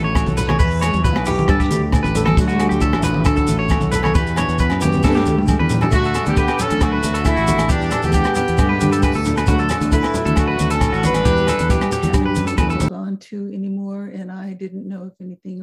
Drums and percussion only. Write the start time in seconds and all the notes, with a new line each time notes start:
0.15 kick, cross-stick, low agogo, shekere
0.26 high conga, shekere
0.37 closed hi-hat, low conga, shekere
0.49 cross-stick, high conga, low agogo
0.59 kick, shekere
0.71 shekere
0.82 cross-stick, closed hi-hat, low agogo, shekere
0.93 shekere
1.04 kick, shekere
1.16 cross-stick, low agogo
1.25 closed hi-hat, low conga, shekere
1.39 high conga
1.48 kick, cross-stick, low agogo, shekere
1.60 kick, shekere
1.71 closed hi-hat, high conga, shekere
1.92 kick, cross-stick, low agogo, shekere
2.04 high conga, shekere
2.15 closed hi-hat, low conga, shekere
2.26 cross-stick, high conga, low agogo
2.37 kick, shekere
2.49 shekere
2.60 cross-stick, closed hi-hat, low agogo
2.71 shekere
2.81 kick, shekere
2.93 cross-stick, low agogo
3.03 closed hi-hat, high conga, low conga, shekere
3.14 high conga
3.25 kick, cross-stick, low agogo, shekere
3.37 kick, shekere
3.47 closed hi-hat, high conga, shekere
3.69 kick, cross-stick, low agogo, shekere
3.81 high conga, shekere
3.92 closed hi-hat, low conga, shekere
4.03 cross-stick, high conga, low agogo
4.15 kick, shekere
4.27 shekere
4.36 cross-stick, closed hi-hat, low conga, low agogo, shekere
4.49 shekere
4.58 kick, shekere
4.70 cross-stick, low agogo, shekere
4.81 closed hi-hat, high conga, low conga, shekere
4.92 high conga, shekere
5.03 kick, snare, low agogo, shekere
5.15 snare, shekere
5.26 high conga, low conga, shekere
5.38 high tom
5.48 kick, mid tom, low agogo, shekere
5.61 high conga
5.69 floor tom, low conga, shekere
5.81 floor tom, low conga, low agogo, shekere
5.91 kick, closed hi-hat, low conga, shekere
6.04 shekere
6.14 cross-stick, closed hi-hat, low conga, low agogo, shekere
6.26 closed hi-hat, high conga, shekere
6.36 kick, closed hi-hat, shekere
6.48 cross-stick, low agogo, shekere
6.59 closed hi-hat, low conga, shekere
6.70 closed hi-hat, high conga
6.81 kick, cross-stick, closed hi-hat, low agogo, shekere
7.03 closed hi-hat, high conga, shekere
7.15 closed hi-hat, shekere
7.25 kick, cross-stick, closed hi-hat, low agogo, shekere
7.37 shekere
7.47 closed hi-hat, high conga, low conga, shekere
7.58 cross-stick, closed hi-hat, low agogo, shekere
7.69 kick, closed hi-hat, low conga, shekere
7.81 shekere
7.91 cross-stick, closed hi-hat, low conga, low agogo, shekere
8.02 closed hi-hat, high conga, shekere
8.12 kick, closed hi-hat, shekere
8.24 cross-stick, low agogo, shekere
8.35 closed hi-hat, low conga, shekere
8.48 closed hi-hat
8.57 kick, cross-stick, closed hi-hat, low agogo, shekere
8.80 closed hi-hat, high conga, shekere
8.92 closed hi-hat, shekere
9.02 kick, cross-stick, closed hi-hat, low agogo, shekere
9.14 shekere
9.25 closed hi-hat, low conga, shekere
9.37 cross-stick, closed hi-hat, low agogo, shekere
9.46 kick, closed hi-hat, low conga, shekere
9.59 shekere
9.69 cross-stick, closed hi-hat, low conga, low agogo, shekere
9.81 closed hi-hat, high conga, shekere
9.92 kick, closed hi-hat, shekere
10.03 cross-stick, low agogo, shekere
10.14 closed hi-hat, low conga, shekere
10.27 closed hi-hat, high conga
10.36 kick, cross-stick, closed hi-hat, low agogo, shekere
10.59 closed hi-hat, high conga, shekere
10.70 closed hi-hat, shekere
10.80 kick, cross-stick, closed hi-hat, low agogo, shekere
10.94 shekere
11.03 closed hi-hat, high conga, low conga, shekere
11.14 cross-stick, closed hi-hat, low agogo, shekere
11.25 kick, closed hi-hat, low conga, shekere
11.37 shekere
11.47 cross-stick, closed hi-hat, high conga, low conga, low agogo, shekere
11.59 closed hi-hat, high conga, shekere
11.70 kick, closed hi-hat, shekere
11.81 cross-stick, low agogo, shekere
11.92 closed hi-hat, low conga, shekere
12.03 closed hi-hat, high conga, shekere
12.13 kick, cross-stick, closed hi-hat, low agogo, shekere
12.35 closed hi-hat, high conga, shekere
12.47 closed hi-hat, shekere
12.57 kick, cross-stick, closed hi-hat, low agogo, shekere
12.70 shekere
12.80 closed hi-hat, high conga, low conga, shekere